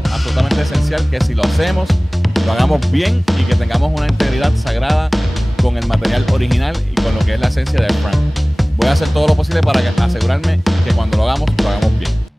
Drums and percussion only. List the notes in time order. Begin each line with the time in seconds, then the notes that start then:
0.05 kick, closed hi-hat, crash
0.28 closed hi-hat
0.40 mid tom
0.51 snare, closed hi-hat
0.75 kick, closed hi-hat
0.98 closed hi-hat
1.21 kick, closed hi-hat
1.43 snare, closed hi-hat
1.55 mid tom
1.67 closed hi-hat
1.90 kick, closed hi-hat
2.13 closed hi-hat
2.25 mid tom
2.36 snare, closed hi-hat
2.59 kick, closed hi-hat
2.82 closed hi-hat
3.05 closed hi-hat
3.28 snare, closed hi-hat
3.40 mid tom
3.51 kick, closed hi-hat
3.74 kick, closed hi-hat
3.97 closed hi-hat
4.09 mid tom
4.20 snare, closed hi-hat
4.44 kick, closed hi-hat
4.67 closed hi-hat
4.90 kick, closed hi-hat
5.13 snare, closed hi-hat
5.24 mid tom
5.36 closed hi-hat
5.59 kick, closed hi-hat
5.82 closed hi-hat
5.94 mid tom
6.05 snare, closed hi-hat
6.17 mid tom
6.28 kick, closed hi-hat, mid tom
6.51 kick, closed hi-hat
6.74 closed hi-hat
6.97 snare, closed hi-hat
7.09 mid tom
7.21 kick, closed hi-hat
7.43 kick, closed hi-hat
7.66 closed hi-hat
7.78 mid tom
7.89 snare, closed hi-hat
8.13 kick, closed hi-hat
8.36 closed hi-hat
8.59 kick, closed hi-hat
8.82 snare, closed hi-hat
8.94 mid tom
9.05 closed hi-hat
9.28 kick, closed hi-hat
9.51 closed hi-hat
9.63 mid tom
9.74 snare, closed hi-hat
9.98 kick, closed hi-hat
10.21 closed hi-hat
10.44 closed hi-hat
10.66 snare, closed hi-hat
10.78 mid tom
10.90 kick, closed hi-hat
11.13 kick, closed hi-hat
11.36 closed hi-hat
11.48 mid tom
11.59 snare, closed hi-hat
11.82 kick, closed hi-hat
12.05 closed hi-hat